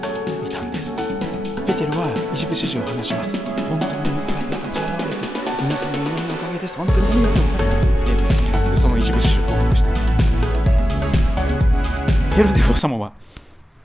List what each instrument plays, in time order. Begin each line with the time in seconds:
Already playing: analog synth pad F#3 C#4 A4 F#5 G#5, riser
0.03 supersaw synth A3 C#4 F#4 G#4, synth arpeggio sound A4, grand piano A4 C#5, cross-stick, open hi-hat, shaker
0.15 synth arpeggio sound C#4, closed hi-hat, shaker
0.26 synth arpeggio sound F#4, snare, closed hi-hat, shaker
0.39 supersaw synth A3 C#4 F#4 G#4, synth arpeggio sound C#4, shaker
0.50 open hi-hat, shaker
0.62 synth arpeggio sound C#4, closed hi-hat, high conga, shaker
0.74 synth arpeggio sound C#4, snare, closed hi-hat, shaker
0.86 supersaw synth A3 C#4 F#4 A4, synth arpeggio sound C#4, closed hi-hat, high conga, shaker
0.98 synth arpeggio sound E4, grand piano A4 F#5, open hi-hat, shaker
1.10 synth arpeggio sound C#4, closed hi-hat, low conga, shaker
1.21 analog synth pad A3 A4 B4 C#5 E5, supersaw synth B3 C#4 E4 A4, synth arpeggio sound B4, snare, closed hi-hat, shaker
1.33 synth arpeggio sound E4, closed hi-hat, low conga, shaker
1.44 synth arpeggio sound E4, open hi-hat, shaker
1.57 supersaw synth B3 C#4 E4 A4, synth arpeggio sound B4, cross-stick, closed hi-hat, high conga, shaker
1.68 synth arpeggio sound E4, grand piano A4 F#5, snare, closed hi-hat, shaker
1.81 synth arpeggio sound E4, shaker
1.92 supersaw synth B3 C#4 E4 A4, synth arpeggio sound C#5, cross-stick, open hi-hat, shaker
2.04 synth arpeggio sound E4, closed hi-hat, shaker
2.16 synth arpeggio sound A4, snare, closed hi-hat, shaker
2.28 supersaw synth B3 C#4 E4 A4, synth arpeggio sound E4, shaker
2.39 open hi-hat, high conga, low conga, shaker
2.52 synth arpeggio sound E4, closed hi-hat, shaker
2.63 synth arpeggio sound E4, snare, closed hi-hat, shaker
2.75 supersaw synth B3 C#4 E4 B4, synth arpeggio sound E4, closed hi-hat, high conga, shaker
2.86 synth arpeggio sound G#4, open hi-hat, shaker
2.99 synth arpeggio sound E4, closed hi-hat, shaker
3.10 analog synth pad C#3 C#4 G#4 G#5, supersaw synth G#3 C#4 E4 G#4, synth arpeggio sound C#5, grand piano C#5 E5, snare, closed hi-hat, shaker
3.22 synth arpeggio sound C#4, closed hi-hat, low conga, shaker
3.34 synth arpeggio sound C#4, snare, open hi-hat, shaker
3.46 supersaw synth G#3 C#4 E4 G#4, synth arpeggio sound C#5, closed hi-hat, high conga, shaker
3.57 synth arpeggio sound C#4, snare, closed hi-hat, shaker
3.70 synth arpeggio sound C#4, shaker
3.81 supersaw synth G#3 C#4 E4 G#4, grand piano C#5 F#5, synth arpeggio sound D5, snare, open hi-hat, shaker
3.93 synth arpeggio sound C#4, closed hi-hat, shaker
4.05 synth arpeggio sound B4, snare, closed hi-hat, shaker
4.17 supersaw synth G#3 C#4 E4 G#4, synth arpeggio sound C#4, shaker
4.28 snare, open hi-hat, shaker
4.41 synth arpeggio sound C#4, closed hi-hat, high conga, shaker
4.52 synth arpeggio sound C#4, snare, closed hi-hat, shaker
4.64 supersaw synth G#3 C#4 E4 B4, synth arpeggio sound C#4, closed hi-hat, high conga, shaker
4.75 synth arpeggio sound A4, grand piano B4 G#5, snare, open hi-hat, shaker
4.88 synth arpeggio sound C#4, closed hi-hat, low conga, shaker
4.99 analog synth pad B2 B3 C#5 D5 F#5, supersaw synth B3 C#4 D4 F#4, synth arpeggio sound B4, snare, closed hi-hat, shaker
5.11 synth arpeggio sound B3, snare, closed hi-hat, low conga, shaker
5.23 synth arpeggio sound B3, snare, open hi-hat, shaker
5.34 supersaw synth B3 C#4 D4 F#4, synth arpeggio sound B4, snare, closed hi-hat, high conga, shaker
5.47 synth arpeggio sound B3, grand piano F#5 A5, snare, closed hi-hat, shaker
5.58 synth arpeggio sound B3, snare, shaker
5.70 supersaw synth B3 C#4 D4 F#4, synth arpeggio sound C#5, snare, open hi-hat, high conga, shaker
5.82 synth arpeggio sound B3, snare, closed hi-hat, shaker
5.94 synth arpeggio sound A4, snare, closed hi-hat, swell, shaker
6.06 synth arpeggio sound B3, supersaw synth B3 C#4 D4 F#4, snare, shaker
6.17 snare, open hi-hat, high conga, low conga, shaker
6.30 supersaw synth B3 C#4 D4 A4, synth arpeggio sound B3, snare, closed hi-hat, shaker
6.88 supersaw synth A3 C#4 F#4 G#4, analog synth pad A3 F#4 G#5, synth arpeggio sound G#4, grand piano A4 C#5, digital synth lead C#5, kick, closed hi-hat, crash, downlifter
7.00 synth arpeggio sound C#4, closed hi-hat, high conga, low conga
7.11 detuned saw bass F#1, synth arpeggio sound C#4, open hi-hat, high woodblock
7.24 detuned saw bass F#1, supersaw synth A3 C#4 F#4 G#4, synth arpeggio sound G#4, cross-stick, closed hi-hat, high woodblock
7.36 synth arpeggio sound C#4, kick, snare, closed hi-hat, high conga
7.48 synth arpeggio sound C#4, closed hi-hat
7.59 detuned saw bass F#1, supersaw synth A3 C#4 F#4 G#4, synth arpeggio sound A4, grand piano A4 C#5, digital synth lead C#5, cross-stick, open hi-hat
7.71 detuned saw bass F#1, synth arpeggio sound C#4, closed hi-hat, high conga
7.83 synth arpeggio sound F#4, kick, closed hi-hat
7.95 supersaw synth A3 C#4 F#4 G#4, synth arpeggio sound C#4
8.06 detuned saw bass F#1, open hi-hat, high conga, high woodblock
8.19 detuned saw bass F#1, synth arpeggio sound C#4, closed hi-hat
8.30 synth arpeggio sound C#4, kick, snare, closed hi-hat
8.42 detuned saw bass F#1, supersaw synth A3 C#4 F#4 A4, synth arpeggio sound C#4, high conga
8.54 detuned saw bass F#1, synth arpeggio sound E4, grand piano A4 F#5, digital synth lead F#5, open hi-hat
8.66 detuned saw bass F#1, synth arpeggio sound C#4, closed hi-hat, low conga
8.77 supersaw synth B3 C#4 E4 A4, analog synth pad A4 B4 C#5 E5, synth arpeggio sound B4, kick, closed hi-hat
8.89 synth arpeggio sound E4, closed hi-hat, high conga, low conga
9.01 detuned saw bass A1, synth arpeggio sound E4, open hi-hat, high woodblock
9.13 detuned saw bass A1, supersaw synth B3 C#4 E4 A4, synth arpeggio sound B4, cross-stick, closed hi-hat
9.24 synth arpeggio sound E4, grand piano A4 F#5, digital synth lead F#5, kick, snare, closed hi-hat, high conga
9.37 synth arpeggio sound E4, closed hi-hat
9.48 detuned saw bass A1, supersaw synth B3 C#4 E4 A4, synth arpeggio sound C#5, open hi-hat
9.60 detuned saw bass A1, synth arpeggio sound E4, closed hi-hat, high conga
9.72 synth arpeggio sound A4, kick, closed hi-hat
9.84 supersaw synth B3 C#4 E4 A4, synth arpeggio sound E4
9.95 detuned saw bass A1, open hi-hat, high conga, low conga, high woodblock
10.07 detuned saw bass A1, synth arpeggio sound E4, closed hi-hat
10.19 synth arpeggio sound E4, kick, snare, closed hi-hat
10.31 detuned saw bass A1, supersaw synth B3 C#4 E4 B4, synth arpeggio sound E4, high conga
10.43 detuned saw bass A1, synth arpeggio sound G#4, cross-stick, open hi-hat
10.55 detuned saw bass A1, synth arpeggio sound E4, closed hi-hat
10.66 supersaw synth G#3 C#4 E4 G#4, analog synth pad E4 G#4, synth arpeggio sound C#5, grand piano C#5 E5, digital synth lead E5, kick, closed hi-hat
10.78 synth arpeggio sound C#4, closed hi-hat, high conga, low conga
10.90 detuned saw bass C#2, synth arpeggio sound C#4, open hi-hat, high woodblock
11.02 detuned saw bass C#2, supersaw synth G#3 C#4 E4 G#4, synth arpeggio sound C#5, cross-stick, closed hi-hat, high woodblock
11.13 synth arpeggio sound C#4, kick, snare, closed hi-hat, high conga
11.26 synth arpeggio sound C#4, closed hi-hat
11.37 detuned saw bass C#2, supersaw synth G#3 C#4 E4 G#4, grand piano C#5 F#5, synth arpeggio sound D5, digital synth lead F#5, open hi-hat
11.49 detuned saw bass C#2, synth arpeggio sound C#4, closed hi-hat, high conga
11.61 synth arpeggio sound B4, kick, closed hi-hat
11.73 supersaw synth G#3 C#4 E4 G#4, synth arpeggio sound C#4
11.84 detuned saw bass C#2, open hi-hat, high conga, high woodblock
11.96 detuned saw bass C#2, synth arpeggio sound C#4, closed hi-hat
12.08 synth arpeggio sound C#4, kick, snare, closed hi-hat
12.20 detuned saw bass C#2, supersaw synth G#3 C#4 E4 B4, synth arpeggio sound C#4, high conga
12.32 detuned saw bass C#2, synth arpeggio sound A4, grand piano B4 G#5, digital synth lead G#5, open hi-hat
12.43 detuned saw bass C#2, synth arpeggio sound C#4, closed hi-hat, low conga
12.55 supersaw synth B3 C#4 D4 F#4, analog synth pad B3 B4 F#5, synth arpeggio sound B4, kick, closed hi-hat
12.67 synth arpeggio sound B3, closed hi-hat, high conga, low conga